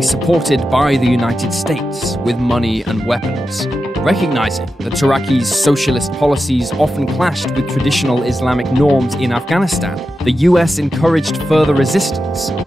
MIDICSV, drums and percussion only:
0, 0, Header, 1, 2, 480
1, 0, Start_track
1, 0, Key_signature, -2, "minor"
1, 0, Tempo, 480769
1, 93, Time_signature, 4, 2, 24, 8
1, 12628, End_track
2, 0, Start_track
2, 0, Title_t, "Drums"
2, 98, Note_on_c, 9, 36, 88
2, 98, Note_on_c, 9, 42, 70
2, 197, Note_off_c, 9, 36, 0
2, 198, Note_off_c, 9, 42, 0
2, 218, Note_on_c, 9, 42, 35
2, 318, Note_off_c, 9, 42, 0
2, 332, Note_on_c, 9, 38, 66
2, 332, Note_on_c, 9, 42, 52
2, 432, Note_off_c, 9, 38, 0
2, 432, Note_off_c, 9, 42, 0
2, 456, Note_on_c, 9, 42, 34
2, 556, Note_off_c, 9, 42, 0
2, 579, Note_on_c, 9, 42, 60
2, 679, Note_off_c, 9, 42, 0
2, 698, Note_on_c, 9, 42, 32
2, 798, Note_off_c, 9, 42, 0
2, 812, Note_on_c, 9, 42, 46
2, 819, Note_on_c, 9, 36, 62
2, 912, Note_off_c, 9, 42, 0
2, 919, Note_off_c, 9, 36, 0
2, 932, Note_on_c, 9, 38, 67
2, 1032, Note_off_c, 9, 38, 0
2, 1049, Note_on_c, 9, 42, 65
2, 1059, Note_on_c, 9, 36, 63
2, 1149, Note_off_c, 9, 42, 0
2, 1158, Note_off_c, 9, 36, 0
2, 1176, Note_on_c, 9, 38, 26
2, 1276, Note_off_c, 9, 38, 0
2, 1289, Note_on_c, 9, 38, 70
2, 1289, Note_on_c, 9, 42, 51
2, 1389, Note_off_c, 9, 38, 0
2, 1389, Note_off_c, 9, 42, 0
2, 1409, Note_on_c, 9, 38, 62
2, 1409, Note_on_c, 9, 42, 27
2, 1508, Note_off_c, 9, 38, 0
2, 1508, Note_off_c, 9, 42, 0
2, 1524, Note_on_c, 9, 42, 63
2, 1624, Note_off_c, 9, 42, 0
2, 1658, Note_on_c, 9, 42, 28
2, 1758, Note_off_c, 9, 42, 0
2, 1772, Note_on_c, 9, 42, 53
2, 1872, Note_off_c, 9, 42, 0
2, 2010, Note_on_c, 9, 42, 61
2, 2022, Note_on_c, 9, 36, 82
2, 2110, Note_off_c, 9, 42, 0
2, 2122, Note_off_c, 9, 36, 0
2, 2134, Note_on_c, 9, 42, 33
2, 2143, Note_on_c, 9, 36, 69
2, 2234, Note_off_c, 9, 42, 0
2, 2243, Note_off_c, 9, 36, 0
2, 2253, Note_on_c, 9, 38, 72
2, 2253, Note_on_c, 9, 42, 45
2, 2353, Note_off_c, 9, 38, 0
2, 2353, Note_off_c, 9, 42, 0
2, 2379, Note_on_c, 9, 38, 26
2, 2386, Note_on_c, 9, 36, 59
2, 2479, Note_off_c, 9, 38, 0
2, 2486, Note_off_c, 9, 36, 0
2, 2503, Note_on_c, 9, 42, 61
2, 2603, Note_off_c, 9, 42, 0
2, 2747, Note_on_c, 9, 46, 62
2, 2748, Note_on_c, 9, 36, 59
2, 2847, Note_off_c, 9, 46, 0
2, 2848, Note_off_c, 9, 36, 0
2, 2865, Note_on_c, 9, 38, 69
2, 2965, Note_off_c, 9, 38, 0
2, 2980, Note_on_c, 9, 38, 24
2, 2980, Note_on_c, 9, 42, 59
2, 2987, Note_on_c, 9, 36, 66
2, 3079, Note_off_c, 9, 38, 0
2, 3079, Note_off_c, 9, 42, 0
2, 3086, Note_off_c, 9, 36, 0
2, 3106, Note_on_c, 9, 42, 33
2, 3206, Note_off_c, 9, 42, 0
2, 3221, Note_on_c, 9, 38, 73
2, 3221, Note_on_c, 9, 42, 50
2, 3321, Note_off_c, 9, 38, 0
2, 3321, Note_off_c, 9, 42, 0
2, 3341, Note_on_c, 9, 38, 65
2, 3341, Note_on_c, 9, 42, 30
2, 3441, Note_off_c, 9, 38, 0
2, 3441, Note_off_c, 9, 42, 0
2, 3466, Note_on_c, 9, 42, 70
2, 3566, Note_off_c, 9, 42, 0
2, 3593, Note_on_c, 9, 38, 26
2, 3593, Note_on_c, 9, 42, 31
2, 3693, Note_off_c, 9, 38, 0
2, 3693, Note_off_c, 9, 42, 0
2, 3711, Note_on_c, 9, 36, 66
2, 3711, Note_on_c, 9, 42, 55
2, 3811, Note_off_c, 9, 36, 0
2, 3811, Note_off_c, 9, 42, 0
2, 3948, Note_on_c, 9, 42, 73
2, 3951, Note_on_c, 9, 36, 89
2, 4048, Note_off_c, 9, 42, 0
2, 4051, Note_off_c, 9, 36, 0
2, 4071, Note_on_c, 9, 42, 32
2, 4171, Note_off_c, 9, 42, 0
2, 4190, Note_on_c, 9, 38, 64
2, 4190, Note_on_c, 9, 42, 49
2, 4289, Note_off_c, 9, 38, 0
2, 4289, Note_off_c, 9, 42, 0
2, 4308, Note_on_c, 9, 38, 27
2, 4308, Note_on_c, 9, 42, 34
2, 4408, Note_off_c, 9, 38, 0
2, 4408, Note_off_c, 9, 42, 0
2, 4427, Note_on_c, 9, 42, 59
2, 4527, Note_off_c, 9, 42, 0
2, 4551, Note_on_c, 9, 42, 31
2, 4651, Note_off_c, 9, 42, 0
2, 4666, Note_on_c, 9, 42, 48
2, 4671, Note_on_c, 9, 36, 61
2, 4766, Note_off_c, 9, 42, 0
2, 4771, Note_off_c, 9, 36, 0
2, 4788, Note_on_c, 9, 38, 62
2, 4887, Note_off_c, 9, 38, 0
2, 4910, Note_on_c, 9, 42, 65
2, 4911, Note_on_c, 9, 36, 71
2, 5010, Note_off_c, 9, 42, 0
2, 5011, Note_off_c, 9, 36, 0
2, 5148, Note_on_c, 9, 38, 71
2, 5148, Note_on_c, 9, 42, 53
2, 5248, Note_off_c, 9, 38, 0
2, 5248, Note_off_c, 9, 42, 0
2, 5271, Note_on_c, 9, 38, 68
2, 5271, Note_on_c, 9, 42, 32
2, 5371, Note_off_c, 9, 38, 0
2, 5371, Note_off_c, 9, 42, 0
2, 5386, Note_on_c, 9, 42, 64
2, 5486, Note_off_c, 9, 42, 0
2, 5512, Note_on_c, 9, 42, 29
2, 5612, Note_off_c, 9, 42, 0
2, 5628, Note_on_c, 9, 42, 54
2, 5728, Note_off_c, 9, 42, 0
2, 5871, Note_on_c, 9, 42, 58
2, 5872, Note_on_c, 9, 36, 86
2, 5970, Note_off_c, 9, 42, 0
2, 5972, Note_off_c, 9, 36, 0
2, 5993, Note_on_c, 9, 42, 33
2, 5994, Note_on_c, 9, 36, 73
2, 6093, Note_off_c, 9, 42, 0
2, 6094, Note_off_c, 9, 36, 0
2, 6112, Note_on_c, 9, 38, 66
2, 6112, Note_on_c, 9, 42, 46
2, 6212, Note_off_c, 9, 38, 0
2, 6212, Note_off_c, 9, 42, 0
2, 6236, Note_on_c, 9, 36, 64
2, 6335, Note_off_c, 9, 36, 0
2, 6353, Note_on_c, 9, 42, 52
2, 6453, Note_off_c, 9, 42, 0
2, 6591, Note_on_c, 9, 46, 57
2, 6593, Note_on_c, 9, 36, 58
2, 6690, Note_off_c, 9, 46, 0
2, 6693, Note_off_c, 9, 36, 0
2, 6710, Note_on_c, 9, 38, 57
2, 6810, Note_off_c, 9, 38, 0
2, 6830, Note_on_c, 9, 36, 60
2, 6830, Note_on_c, 9, 38, 28
2, 6830, Note_on_c, 9, 42, 61
2, 6930, Note_off_c, 9, 36, 0
2, 6930, Note_off_c, 9, 38, 0
2, 6930, Note_off_c, 9, 42, 0
2, 6950, Note_on_c, 9, 42, 31
2, 7050, Note_off_c, 9, 42, 0
2, 7067, Note_on_c, 9, 38, 78
2, 7067, Note_on_c, 9, 42, 48
2, 7167, Note_off_c, 9, 38, 0
2, 7167, Note_off_c, 9, 42, 0
2, 7187, Note_on_c, 9, 38, 67
2, 7187, Note_on_c, 9, 42, 29
2, 7287, Note_off_c, 9, 38, 0
2, 7287, Note_off_c, 9, 42, 0
2, 7309, Note_on_c, 9, 38, 27
2, 7309, Note_on_c, 9, 42, 66
2, 7409, Note_off_c, 9, 38, 0
2, 7409, Note_off_c, 9, 42, 0
2, 7431, Note_on_c, 9, 42, 28
2, 7530, Note_off_c, 9, 42, 0
2, 7550, Note_on_c, 9, 42, 55
2, 7551, Note_on_c, 9, 36, 69
2, 7650, Note_off_c, 9, 42, 0
2, 7651, Note_off_c, 9, 36, 0
2, 7671, Note_on_c, 9, 38, 29
2, 7771, Note_off_c, 9, 38, 0
2, 7787, Note_on_c, 9, 42, 64
2, 7790, Note_on_c, 9, 36, 96
2, 7886, Note_off_c, 9, 42, 0
2, 7890, Note_off_c, 9, 36, 0
2, 7913, Note_on_c, 9, 38, 30
2, 7913, Note_on_c, 9, 42, 37
2, 8012, Note_off_c, 9, 38, 0
2, 8012, Note_off_c, 9, 42, 0
2, 8033, Note_on_c, 9, 38, 70
2, 8033, Note_on_c, 9, 42, 53
2, 8133, Note_off_c, 9, 38, 0
2, 8133, Note_off_c, 9, 42, 0
2, 8153, Note_on_c, 9, 38, 25
2, 8153, Note_on_c, 9, 42, 35
2, 8253, Note_off_c, 9, 38, 0
2, 8253, Note_off_c, 9, 42, 0
2, 8270, Note_on_c, 9, 42, 61
2, 8370, Note_off_c, 9, 42, 0
2, 8392, Note_on_c, 9, 42, 35
2, 8492, Note_off_c, 9, 42, 0
2, 8509, Note_on_c, 9, 36, 62
2, 8510, Note_on_c, 9, 42, 46
2, 8608, Note_off_c, 9, 36, 0
2, 8610, Note_off_c, 9, 42, 0
2, 8627, Note_on_c, 9, 38, 67
2, 8727, Note_off_c, 9, 38, 0
2, 8745, Note_on_c, 9, 42, 68
2, 8748, Note_on_c, 9, 36, 66
2, 8844, Note_off_c, 9, 42, 0
2, 8848, Note_off_c, 9, 36, 0
2, 8985, Note_on_c, 9, 38, 71
2, 8985, Note_on_c, 9, 42, 55
2, 9085, Note_off_c, 9, 38, 0
2, 9085, Note_off_c, 9, 42, 0
2, 9107, Note_on_c, 9, 38, 69
2, 9107, Note_on_c, 9, 42, 31
2, 9207, Note_off_c, 9, 38, 0
2, 9207, Note_off_c, 9, 42, 0
2, 9225, Note_on_c, 9, 42, 73
2, 9325, Note_off_c, 9, 42, 0
2, 9341, Note_on_c, 9, 42, 31
2, 9441, Note_off_c, 9, 42, 0
2, 9464, Note_on_c, 9, 42, 57
2, 9564, Note_off_c, 9, 42, 0
2, 9701, Note_on_c, 9, 42, 64
2, 9704, Note_on_c, 9, 36, 85
2, 9801, Note_off_c, 9, 42, 0
2, 9804, Note_off_c, 9, 36, 0
2, 9827, Note_on_c, 9, 36, 67
2, 9828, Note_on_c, 9, 42, 32
2, 9927, Note_off_c, 9, 36, 0
2, 9928, Note_off_c, 9, 42, 0
2, 9947, Note_on_c, 9, 38, 61
2, 9947, Note_on_c, 9, 42, 47
2, 10047, Note_off_c, 9, 38, 0
2, 10047, Note_off_c, 9, 42, 0
2, 10068, Note_on_c, 9, 36, 67
2, 10168, Note_off_c, 9, 36, 0
2, 10185, Note_on_c, 9, 42, 52
2, 10285, Note_off_c, 9, 42, 0
2, 10423, Note_on_c, 9, 46, 65
2, 10424, Note_on_c, 9, 36, 61
2, 10522, Note_off_c, 9, 46, 0
2, 10524, Note_off_c, 9, 36, 0
2, 10538, Note_on_c, 9, 38, 61
2, 10638, Note_off_c, 9, 38, 0
2, 10658, Note_on_c, 9, 42, 65
2, 10663, Note_on_c, 9, 36, 64
2, 10758, Note_off_c, 9, 42, 0
2, 10763, Note_off_c, 9, 36, 0
2, 10788, Note_on_c, 9, 38, 29
2, 10788, Note_on_c, 9, 42, 31
2, 10888, Note_off_c, 9, 38, 0
2, 10888, Note_off_c, 9, 42, 0
2, 10905, Note_on_c, 9, 38, 78
2, 10905, Note_on_c, 9, 42, 52
2, 11005, Note_off_c, 9, 38, 0
2, 11005, Note_off_c, 9, 42, 0
2, 11031, Note_on_c, 9, 38, 67
2, 11031, Note_on_c, 9, 42, 28
2, 11131, Note_off_c, 9, 38, 0
2, 11131, Note_off_c, 9, 42, 0
2, 11147, Note_on_c, 9, 42, 61
2, 11247, Note_off_c, 9, 42, 0
2, 11268, Note_on_c, 9, 42, 26
2, 11368, Note_off_c, 9, 42, 0
2, 11382, Note_on_c, 9, 42, 52
2, 11383, Note_on_c, 9, 36, 69
2, 11482, Note_off_c, 9, 42, 0
2, 11483, Note_off_c, 9, 36, 0
2, 11621, Note_on_c, 9, 36, 85
2, 11622, Note_on_c, 9, 42, 61
2, 11721, Note_off_c, 9, 36, 0
2, 11722, Note_off_c, 9, 42, 0
2, 11746, Note_on_c, 9, 42, 34
2, 11846, Note_off_c, 9, 42, 0
2, 11860, Note_on_c, 9, 38, 67
2, 11860, Note_on_c, 9, 42, 44
2, 11960, Note_off_c, 9, 38, 0
2, 11960, Note_off_c, 9, 42, 0
2, 11980, Note_on_c, 9, 38, 27
2, 11980, Note_on_c, 9, 42, 36
2, 12080, Note_off_c, 9, 38, 0
2, 12080, Note_off_c, 9, 42, 0
2, 12096, Note_on_c, 9, 42, 62
2, 12196, Note_off_c, 9, 42, 0
2, 12220, Note_on_c, 9, 42, 33
2, 12320, Note_off_c, 9, 42, 0
2, 12336, Note_on_c, 9, 36, 60
2, 12338, Note_on_c, 9, 42, 47
2, 12436, Note_off_c, 9, 36, 0
2, 12438, Note_off_c, 9, 42, 0
2, 12457, Note_on_c, 9, 38, 68
2, 12556, Note_off_c, 9, 38, 0
2, 12575, Note_on_c, 9, 36, 71
2, 12576, Note_on_c, 9, 42, 76
2, 12628, Note_off_c, 9, 36, 0
2, 12628, Note_off_c, 9, 42, 0
2, 12628, End_track
0, 0, End_of_file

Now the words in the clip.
supported by the United States with money and weapons. Recognizing that Taraki's socialist policies often clashed with traditional Islamic norms in Afghanistan, the US encouraged further resistance,